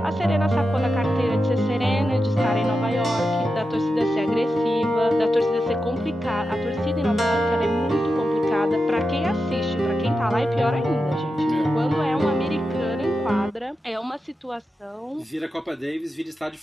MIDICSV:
0, 0, Header, 1, 2, 480
1, 0, Start_track
1, 0, Tempo, 538600
1, 1149, Time_signature, 4, 2, 24, 8
1, 3074, Tempo, 554017
1, 6914, Tempo, 541028
1, 11907, End_track
2, 0, Start_track
2, 0, Title_t, "Steel-string acoustic guitar"
2, 0, Program_c, 0, 25
2, 0, Note_on_c, 0, 42, 63
2, 0, Note_on_c, 0, 56, 49
2, 195, Note_off_c, 0, 42, 0
2, 199, Note_off_c, 0, 56, 0
2, 208, Note_on_c, 0, 43, 70
2, 455, Note_on_c, 0, 58, 58
2, 691, Note_on_c, 0, 60, 58
2, 925, Note_on_c, 0, 51, 75
2, 1126, Note_off_c, 0, 43, 0
2, 1130, Note_off_c, 0, 58, 0
2, 1152, Note_on_c, 0, 44, 65
2, 1156, Note_off_c, 0, 51, 0
2, 1404, Note_on_c, 0, 56, 57
2, 1626, Note_off_c, 0, 44, 0
2, 1629, Note_on_c, 0, 43, 67
2, 1871, Note_off_c, 0, 43, 0
2, 1876, Note_on_c, 0, 44, 59
2, 2107, Note_on_c, 0, 46, 74
2, 2110, Note_off_c, 0, 60, 0
2, 2114, Note_off_c, 0, 44, 0
2, 2116, Note_on_c, 0, 53, 56
2, 2118, Note_off_c, 0, 56, 0
2, 2122, Note_on_c, 0, 60, 55
2, 2129, Note_on_c, 0, 62, 55
2, 2136, Note_on_c, 0, 65, 64
2, 2342, Note_off_c, 0, 60, 0
2, 2352, Note_on_c, 0, 60, 61
2, 2584, Note_off_c, 0, 60, 0
2, 2591, Note_off_c, 0, 62, 0
2, 2594, Note_on_c, 0, 60, 59
2, 2713, Note_off_c, 0, 60, 0
2, 2713, Note_on_c, 0, 62, 44
2, 2827, Note_off_c, 0, 53, 0
2, 2837, Note_on_c, 0, 53, 64
2, 3048, Note_off_c, 0, 53, 0
2, 3072, Note_off_c, 0, 46, 0
2, 3072, Note_on_c, 0, 51, 64
2, 3075, Note_off_c, 0, 62, 0
2, 3086, Note_off_c, 0, 65, 0
2, 3322, Note_on_c, 0, 63, 53
2, 3556, Note_on_c, 0, 67, 70
2, 3791, Note_on_c, 0, 58, 62
2, 4027, Note_off_c, 0, 63, 0
2, 4038, Note_on_c, 0, 63, 57
2, 4259, Note_off_c, 0, 58, 0
2, 4269, Note_on_c, 0, 58, 68
2, 4502, Note_off_c, 0, 63, 0
2, 4513, Note_on_c, 0, 63, 56
2, 4754, Note_off_c, 0, 67, 0
2, 4764, Note_on_c, 0, 67, 64
2, 4968, Note_off_c, 0, 58, 0
2, 4968, Note_off_c, 0, 63, 0
2, 4972, Note_off_c, 0, 67, 0
2, 4990, Note_on_c, 0, 41, 61
2, 4997, Note_off_c, 0, 51, 0
2, 5250, Note_on_c, 0, 56, 48
2, 5490, Note_on_c, 0, 60, 55
2, 5735, Note_on_c, 0, 68, 55
2, 5938, Note_off_c, 0, 68, 0
2, 5941, Note_off_c, 0, 41, 0
2, 5951, Note_on_c, 0, 41, 66
2, 5965, Note_off_c, 0, 60, 0
2, 5966, Note_off_c, 0, 56, 0
2, 6185, Note_on_c, 0, 56, 55
2, 6308, Note_off_c, 0, 56, 0
2, 6308, Note_on_c, 0, 58, 42
2, 6443, Note_on_c, 0, 62, 56
2, 6694, Note_on_c, 0, 68, 56
2, 6888, Note_off_c, 0, 62, 0
2, 6894, Note_off_c, 0, 68, 0
2, 6909, Note_off_c, 0, 58, 0
2, 6910, Note_off_c, 0, 41, 0
2, 6924, Note_on_c, 0, 51, 72
2, 6929, Note_on_c, 0, 58, 57
2, 6934, Note_on_c, 0, 63, 58
2, 6940, Note_on_c, 0, 67, 60
2, 7146, Note_off_c, 0, 63, 0
2, 7157, Note_on_c, 0, 63, 47
2, 7389, Note_off_c, 0, 67, 0
2, 7399, Note_on_c, 0, 67, 67
2, 7639, Note_off_c, 0, 67, 0
2, 7646, Note_on_c, 0, 65, 50
2, 7850, Note_off_c, 0, 63, 0
2, 7856, Note_off_c, 0, 58, 0
2, 7874, Note_on_c, 0, 41, 71
2, 7883, Note_off_c, 0, 51, 0
2, 8124, Note_on_c, 0, 56, 66
2, 8358, Note_on_c, 0, 60, 60
2, 8596, Note_off_c, 0, 65, 0
2, 8606, Note_on_c, 0, 67, 56
2, 8806, Note_off_c, 0, 67, 0
2, 8825, Note_off_c, 0, 41, 0
2, 8829, Note_off_c, 0, 60, 0
2, 8831, Note_off_c, 0, 56, 0
2, 8836, Note_on_c, 0, 46, 70
2, 9063, Note_on_c, 0, 58, 58
2, 9301, Note_off_c, 0, 46, 0
2, 9304, Note_on_c, 0, 48, 67
2, 9537, Note_off_c, 0, 48, 0
2, 9541, Note_on_c, 0, 50, 64
2, 9750, Note_off_c, 0, 58, 0
2, 9779, Note_off_c, 0, 50, 0
2, 9782, Note_on_c, 0, 51, 70
2, 10018, Note_on_c, 0, 63, 57
2, 10253, Note_on_c, 0, 50, 65
2, 10477, Note_off_c, 0, 51, 0
2, 10488, Note_on_c, 0, 51, 70
2, 10498, Note_off_c, 0, 50, 0
2, 10713, Note_off_c, 0, 63, 0
2, 10733, Note_on_c, 0, 41, 63
2, 10735, Note_off_c, 0, 51, 0
2, 10742, Note_on_c, 0, 53, 60
2, 10747, Note_on_c, 0, 56, 58
2, 10757, Note_on_c, 0, 60, 60
2, 10765, Note_on_c, 0, 67, 62
2, 10969, Note_off_c, 0, 56, 0
2, 10980, Note_on_c, 0, 56, 49
2, 11216, Note_off_c, 0, 60, 0
2, 11227, Note_on_c, 0, 60, 53
2, 11474, Note_off_c, 0, 67, 0
2, 11485, Note_on_c, 0, 67, 57
2, 11701, Note_off_c, 0, 56, 0
2, 11712, Note_on_c, 0, 56, 57
2, 11907, Note_off_c, 0, 41, 0
2, 11907, Note_off_c, 0, 53, 0
2, 11907, Note_off_c, 0, 56, 0
2, 11907, Note_off_c, 0, 60, 0
2, 11907, Note_off_c, 0, 67, 0
2, 11907, End_track
0, 0, End_of_file